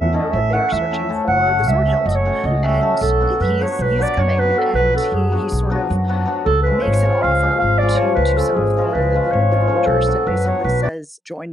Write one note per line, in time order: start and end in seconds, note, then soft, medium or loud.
0.00 0.17 E2 medium
0.00 0.14 E5 medium
0.13 0.25 A3 medium
0.13 0.26 C#4 medium
0.13 0.26 E4 medium
0.13 0.26 A4 medium
0.13 0.33 D#5 medium
0.32 0.56 A1 loud
0.32 0.54 E5 loud
0.53 0.65 A3 medium
0.53 0.65 C#4 medium
0.53 0.66 E4 medium
0.53 0.66 A4 medium
0.53 0.74 F#5 loud
0.72 1.06 E2 medium
0.72 1.10 E5 loud
0.91 1.03 A3 medium
0.91 1.03 C#4 medium
0.91 1.04 E4 medium
0.91 1.03 A4 medium
1.09 1.21 A3 medium
1.09 1.21 C#4 medium
1.09 1.21 E4 medium
1.09 1.22 A4 medium
1.28 1.67 F#1 medium
1.28 1.69 F#5 loud
1.46 1.59 A3 medium
1.46 1.59 C#4 medium
1.46 1.60 F#4 medium
1.46 1.60 A4 medium
1.67 1.90 C#2 medium
1.67 2.08 E5 medium
1.85 1.98 A3 medium
1.85 1.99 C#4 medium
1.85 1.99 F#4 medium
1.85 1.99 A4 medium
2.06 2.29 F#1 medium
2.06 2.17 D#5 medium
2.15 2.47 C#5 medium
2.25 2.38 A3 medium
2.25 2.38 C#4 medium
2.25 2.38 F#4 medium
2.25 2.39 A4 medium
2.44 2.77 C#2 medium
2.44 2.66 D#5 medium
2.63 2.75 A3 medium
2.63 2.75 C#4 medium
2.63 2.76 F#4 medium
2.63 2.76 A4 medium
2.63 3.00 E5 medium
2.81 2.93 A3 medium
2.81 2.94 C#4 medium
2.81 2.94 F#4 medium
2.81 2.94 A4 medium
3.01 3.24 B1 medium
3.01 3.42 A4 medium
3.20 3.58 F#3 medium
3.20 3.33 B3 medium
3.20 3.33 D4 soft
3.20 3.33 F#4 medium
3.40 3.63 F#2 medium
3.40 3.64 B4 medium
3.59 3.97 F#3 medium
3.59 3.72 B3 medium
3.59 3.72 D4 medium
3.59 3.72 F#4 medium
3.59 3.84 C#5 medium
3.79 4.02 B1 medium
3.79 4.04 B4 loud
3.98 4.35 F#3 medium
3.98 4.11 B3 medium
3.98 4.11 D4 medium
3.98 4.11 F#4 medium
3.98 4.21 D5 medium
4.17 4.50 F#2 medium
4.17 4.41 C#5 loud
4.36 4.53 F#3 medium
4.36 4.49 B3 medium
4.36 4.49 D4 medium
4.36 4.49 F#4 medium
4.36 4.60 B4 loud
4.54 4.92 F#3 medium
4.54 4.66 B3 medium
4.54 4.67 D4 soft
4.54 4.67 F#4 medium
4.58 4.75 A4 medium
4.74 4.97 B1 medium
4.74 4.93 B4 loud
4.93 5.30 F#3 medium
4.93 5.06 B3 medium
4.93 5.06 D4 medium
4.93 5.06 F#4 medium
4.93 5.15 A4 medium
5.12 5.35 F#2 medium
5.12 5.90 G#4 medium
5.31 5.69 F#3 medium
5.31 5.44 B3 medium
5.31 5.44 D4 medium
5.31 5.44 F#4 medium
5.52 5.75 B1 medium
5.70 6.07 F#3 medium
5.70 5.83 B3 medium
5.70 5.83 D4 medium
5.70 5.83 F#4 loud
5.90 6.23 F#2 medium
6.08 6.24 F#3 medium
6.08 6.21 B3 medium
6.08 6.21 D4 medium
6.08 6.21 F#4 medium
6.25 6.50 F#3 medium
6.25 6.38 B3 medium
6.25 6.39 D4 medium
6.25 6.39 F#4 medium
6.46 6.69 C#2 loud
6.46 6.62 A4 loud
6.63 7.02 F3 medium
6.63 7.03 G#3 medium
6.63 6.78 C#4 medium
6.63 6.84 B4 medium
6.67 6.78 F4 medium
6.82 7.08 G#1 medium
6.82 7.24 C#5 medium
7.03 7.41 F3 medium
7.03 7.42 G#3 medium
7.03 7.16 C#4 medium
7.03 7.17 F4 medium
7.22 7.47 C#2 medium
7.22 7.59 F5 loud
7.43 7.80 F3 medium
7.43 7.81 G#3 medium
7.43 7.55 C#4 medium
7.43 7.55 F4 medium
7.59 7.95 G#1 medium
7.59 7.80 F5 medium
7.78 7.99 F3 medium
7.78 7.98 D5 loud
7.82 7.99 G#3 medium
7.82 7.93 C#4 medium
7.82 7.93 F4 medium
7.97 8.36 F3 medium
7.97 8.37 G#3 medium
7.97 8.14 C#5 medium
8.02 8.12 C#4 medium
8.02 8.12 F4 medium
8.15 8.40 C#2 medium
8.15 8.38 B4 medium
8.37 8.75 F3 medium
8.37 8.76 G#3 medium
8.37 8.50 C#4 medium
8.37 8.50 F4 medium
8.37 8.57 A4 medium
8.55 8.79 G#1 medium
8.55 8.94 G#4 medium
8.77 9.13 F3 medium
8.77 9.14 G#3 medium
8.77 8.89 C#4 medium
8.77 8.89 F4 medium
8.93 9.18 C#2 medium
8.93 9.33 B4 medium
9.14 9.50 F3 medium
9.14 9.50 G#3 medium
9.14 9.26 C#4 medium
9.14 9.27 F4 medium
9.32 9.66 G#1 medium
9.32 9.87 C#5 medium
9.51 9.66 F3 medium
9.51 9.67 G#3 medium
9.51 9.64 C#4 soft
9.51 9.64 F4 medium
9.67 9.93 F3 medium
9.67 9.93 G#3 medium
9.67 9.81 C#4 medium
9.67 9.81 F4 medium
9.86 10.10 B1 medium
9.86 10.28 A4 loud
10.06 10.44 F#3 medium
10.06 10.19 B3 medium
10.06 10.19 D4 medium
10.06 10.20 F#4 medium
10.27 10.50 F#2 medium
10.27 10.47 B4 medium
10.45 10.83 F#3 medium
10.45 10.58 B3 medium
10.45 10.58 D4 medium
10.45 10.58 F#4 medium
10.45 10.64 C#5 medium
10.64 10.88 B1 medium
10.64 10.82 B4 medium
10.83 10.89 F#3 medium
10.83 10.89 B3 medium
10.83 10.89 D4 medium
10.83 10.89 F#4 medium
10.83 10.89 D5 medium